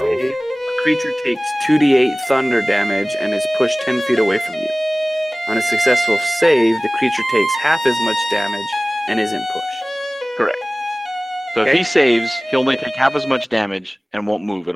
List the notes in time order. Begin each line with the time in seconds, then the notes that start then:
Already playing: C5
0.21 C#5
0.30 C5
0.40 A#4
0.50 C5
0.57 B4
1.38 G#5
1.80 F#5
2.23 F5
3.06 D#5
3.79 C#5
4.17 F5
4.53 D#5
5.33 F5
6.44 A#5
6.81 G#5
7.17 C6
7.55 A#5
8.73 G#5
9.07 F#5
9.84 C#5
10.22 B4
10.61 G#5
11.05 F#5
11.48 F5
11.57 F#5
11.64 F5
11.74 F#5
11.85 F5
11.95 F#5
12.02 F5
12.47 D#5